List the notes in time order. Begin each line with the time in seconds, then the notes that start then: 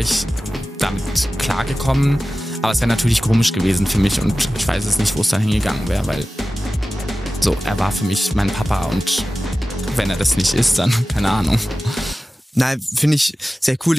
Already playing: E1 E3 B3 F#4 G#4
0.02 snare, shaker
0.11 snare, closed hi-hat, shaker
0.28 G#1, kick, open hi-hat
0.37 shaker
0.46 closed hi-hat, shaker
0.55 snare
0.63 closed hi-hat, shaker
0.81 E1, snare, closed hi-hat, shaker
0.98 F#1, open hi-hat, shaker
1.07 snare, closed hi-hat, shaker
1.16 kick, closed hi-hat, shaker
1.24 snare, closed hi-hat
1.33 closed hi-hat, shaker
1.42 shaker
1.50 E1, snare, closed hi-hat, shaker
1.68 snare, open hi-hat
1.77 shaker
1.85 E1, kick, closed hi-hat, shaker
1.94 snare
2.03 closed hi-hat, shaker
2.20 snare, closed hi-hat, shaker
2.38 open hi-hat, shaker
2.47 closed hi-hat, shaker
2.55 closed hi-hat, shaker
2.64 closed hi-hat
2.73 E1, kick, closed hi-hat, shaker
2.81 snare, shaker
2.90 snare, closed hi-hat, shaker
3.07 G#1, kick, open hi-hat
3.16 shaker
3.25 closed hi-hat, shaker
3.34 snare
3.42 closed hi-hat, shaker
3.51 closed hi-hat
3.60 E1, snare, closed hi-hat, shaker
3.77 E1, open hi-hat, shaker
3.86 snare, closed hi-hat, shaker
3.95 kick, snare, closed hi-hat, shaker
4.03 snare, closed hi-hat
4.12 kick, snare, closed hi-hat, shaker
4.21 mid tom, shaker
4.30 closed hi-hat, mid tom, shaker
4.38 snare
4.47 mid tom, open hi-hat
4.56 snare, shaker
4.64 F#1 F#3 C#4 G#4 A4, kick, closed hi-hat, shaker
4.73 snare
4.82 closed hi-hat, ride bell, shaker
4.99 snare, closed hi-hat, shaker
5.17 open hi-hat, ride bell, shaker
5.26 closed hi-hat, shaker
5.34 closed hi-hat, shaker
5.43 closed hi-hat
5.52 F#1, kick, closed hi-hat, ride bell, shaker
5.60 snare, shaker
5.69 snare, closed hi-hat, shaker
5.87 A1, kick, open hi-hat, ride bell
5.95 shaker
6.04 closed hi-hat, shaker
6.13 snare
6.22 closed hi-hat, ride bell, shaker
6.39 F#1, snare, closed hi-hat, shaker
6.56 G#1, open hi-hat, ride bell, shaker
6.65 snare, shaker
6.74 kick, closed hi-hat, shaker
6.83 snare, closed hi-hat
6.91 closed hi-hat, ride bell, shaker
7.00 shaker
7.09 F#1, snare, closed hi-hat, shaker
7.26 snare, open hi-hat, ride bell
7.35 shaker
7.43 F#1, kick, closed hi-hat, shaker
7.52 snare
7.61 closed hi-hat, ride bell, shaker
7.78 snare, closed hi-hat, shaker
7.96 open hi-hat, ride bell, shaker
8.05 closed hi-hat, shaker
8.13 closed hi-hat, shaker
8.22 closed hi-hat
8.31 F#1, kick, closed hi-hat, ride bell, shaker
8.40 snare, shaker
8.48 snare, closed hi-hat, shaker
8.66 A1, kick, open hi-hat, ride bell
8.74 shaker
8.83 closed hi-hat, shaker
8.92 snare
9.01 closed hi-hat, ride bell, shaker
9.18 F#1, snare, closed hi-hat, shaker
9.35 F#1, open hi-hat, ride bell, shaker
9.44 snare, closed hi-hat, shaker
9.53 kick, closed hi-hat, shaker
9.62 snare, closed hi-hat
9.70 closed hi-hat, ride bell, shaker
9.79 shaker
9.88 snare, closed hi-hat, shaker
9.96 F1
10.05 snare, open hi-hat, ride bell
10.14 shaker
10.22 E1 E3 B3 F#4, kick, closed hi-hat, shaker
10.31 snare
10.40 closed hi-hat, ride bell, shaker
10.57 snare, closed hi-hat, shaker
10.75 open hi-hat, ride bell, shaker
10.84 closed hi-hat, shaker
10.92 closed hi-hat, shaker
11.01 closed hi-hat
11.10 E1, kick, closed hi-hat, ride bell, shaker
11.19 snare, shaker
11.27 snare, closed hi-hat, shaker
11.45 G#1, kick, open hi-hat, ride bell
11.53 shaker
11.62 closed hi-hat, shaker
11.71 snare
11.80 closed hi-hat, ride bell, shaker
11.97 E1, snare, closed hi-hat, shaker